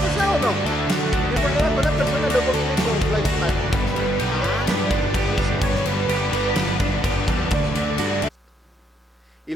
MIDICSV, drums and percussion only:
0, 0, Header, 1, 2, 480
1, 0, Start_track
1, 0, Key_signature, 2, "major"
1, 0, Tempo, 473560
1, 1868, Time_signature, 4, 2, 24, 8
1, 8406, End_track
2, 0, Start_track
2, 0, Title_t, "Drums"
2, 199, Note_on_c, 9, 49, 51
2, 301, Note_off_c, 9, 49, 0
2, 428, Note_on_c, 9, 49, 68
2, 530, Note_off_c, 9, 49, 0
2, 672, Note_on_c, 9, 49, 55
2, 773, Note_off_c, 9, 49, 0
2, 907, Note_on_c, 9, 49, 83
2, 914, Note_on_c, 9, 38, 117
2, 1008, Note_off_c, 9, 49, 0
2, 1016, Note_off_c, 9, 38, 0
2, 1144, Note_on_c, 9, 36, 83
2, 1152, Note_on_c, 9, 49, 54
2, 1245, Note_off_c, 9, 36, 0
2, 1254, Note_off_c, 9, 49, 0
2, 1382, Note_on_c, 9, 36, 69
2, 1386, Note_on_c, 9, 49, 72
2, 1484, Note_off_c, 9, 36, 0
2, 1487, Note_off_c, 9, 49, 0
2, 1615, Note_on_c, 9, 49, 54
2, 1618, Note_on_c, 9, 36, 82
2, 1716, Note_off_c, 9, 49, 0
2, 1719, Note_off_c, 9, 36, 0
2, 1857, Note_on_c, 9, 36, 103
2, 1857, Note_on_c, 9, 49, 76
2, 1959, Note_off_c, 9, 36, 0
2, 1959, Note_off_c, 9, 49, 0
2, 1989, Note_on_c, 9, 38, 29
2, 2090, Note_off_c, 9, 38, 0
2, 2095, Note_on_c, 9, 49, 59
2, 2197, Note_off_c, 9, 49, 0
2, 2331, Note_on_c, 9, 49, 78
2, 2432, Note_off_c, 9, 49, 0
2, 2569, Note_on_c, 9, 49, 63
2, 2671, Note_off_c, 9, 49, 0
2, 2809, Note_on_c, 9, 49, 85
2, 2816, Note_on_c, 9, 38, 115
2, 2910, Note_off_c, 9, 49, 0
2, 2917, Note_off_c, 9, 38, 0
2, 3056, Note_on_c, 9, 36, 83
2, 3057, Note_on_c, 9, 49, 57
2, 3157, Note_off_c, 9, 36, 0
2, 3158, Note_off_c, 9, 49, 0
2, 3296, Note_on_c, 9, 36, 75
2, 3297, Note_on_c, 9, 49, 78
2, 3397, Note_off_c, 9, 36, 0
2, 3398, Note_off_c, 9, 49, 0
2, 3537, Note_on_c, 9, 36, 77
2, 3546, Note_on_c, 9, 49, 52
2, 3639, Note_off_c, 9, 36, 0
2, 3648, Note_off_c, 9, 49, 0
2, 3778, Note_on_c, 9, 36, 105
2, 3781, Note_on_c, 9, 49, 67
2, 3879, Note_off_c, 9, 36, 0
2, 3882, Note_off_c, 9, 49, 0
2, 3911, Note_on_c, 9, 38, 30
2, 4012, Note_off_c, 9, 38, 0
2, 4015, Note_on_c, 9, 49, 55
2, 4117, Note_off_c, 9, 49, 0
2, 4252, Note_on_c, 9, 49, 67
2, 4353, Note_off_c, 9, 49, 0
2, 4501, Note_on_c, 9, 49, 54
2, 4603, Note_off_c, 9, 49, 0
2, 4736, Note_on_c, 9, 49, 75
2, 4743, Note_on_c, 9, 38, 109
2, 4837, Note_off_c, 9, 49, 0
2, 4844, Note_off_c, 9, 38, 0
2, 4974, Note_on_c, 9, 36, 81
2, 4975, Note_on_c, 9, 49, 55
2, 5075, Note_off_c, 9, 36, 0
2, 5077, Note_off_c, 9, 49, 0
2, 5214, Note_on_c, 9, 36, 75
2, 5216, Note_on_c, 9, 49, 77
2, 5315, Note_off_c, 9, 36, 0
2, 5317, Note_off_c, 9, 49, 0
2, 5451, Note_on_c, 9, 36, 80
2, 5451, Note_on_c, 9, 49, 53
2, 5552, Note_off_c, 9, 36, 0
2, 5553, Note_off_c, 9, 49, 0
2, 5692, Note_on_c, 9, 36, 94
2, 5692, Note_on_c, 9, 49, 68
2, 5793, Note_off_c, 9, 49, 0
2, 5794, Note_off_c, 9, 36, 0
2, 5830, Note_on_c, 9, 38, 28
2, 5932, Note_off_c, 9, 38, 0
2, 5935, Note_on_c, 9, 49, 64
2, 6036, Note_off_c, 9, 49, 0
2, 6176, Note_on_c, 9, 49, 75
2, 6278, Note_off_c, 9, 49, 0
2, 6417, Note_on_c, 9, 49, 64
2, 6518, Note_off_c, 9, 49, 0
2, 6646, Note_on_c, 9, 49, 84
2, 6653, Note_on_c, 9, 38, 114
2, 6747, Note_off_c, 9, 49, 0
2, 6754, Note_off_c, 9, 38, 0
2, 6889, Note_on_c, 9, 49, 57
2, 6893, Note_on_c, 9, 36, 79
2, 6991, Note_off_c, 9, 49, 0
2, 6995, Note_off_c, 9, 36, 0
2, 7136, Note_on_c, 9, 36, 76
2, 7137, Note_on_c, 9, 49, 79
2, 7237, Note_off_c, 9, 36, 0
2, 7239, Note_off_c, 9, 49, 0
2, 7378, Note_on_c, 9, 36, 85
2, 7381, Note_on_c, 9, 49, 51
2, 7479, Note_off_c, 9, 36, 0
2, 7482, Note_off_c, 9, 49, 0
2, 7608, Note_on_c, 9, 49, 65
2, 7617, Note_on_c, 9, 36, 92
2, 7623, Note_on_c, 9, 54, 28
2, 7710, Note_off_c, 9, 49, 0
2, 7718, Note_off_c, 9, 36, 0
2, 7724, Note_off_c, 9, 54, 0
2, 7746, Note_on_c, 9, 54, 30
2, 7847, Note_off_c, 9, 54, 0
2, 7859, Note_on_c, 9, 49, 56
2, 7861, Note_on_c, 9, 54, 72
2, 7960, Note_off_c, 9, 49, 0
2, 7962, Note_off_c, 9, 54, 0
2, 8088, Note_on_c, 9, 49, 73
2, 8092, Note_on_c, 9, 54, 88
2, 8189, Note_off_c, 9, 49, 0
2, 8193, Note_off_c, 9, 54, 0
2, 8332, Note_on_c, 9, 49, 57
2, 8406, Note_off_c, 9, 49, 0
2, 8406, End_track
0, 0, End_of_file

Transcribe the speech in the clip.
pasado o no? Tiene un problema con una persona, luego vienen como flashback. Ay, también me hizo esto y y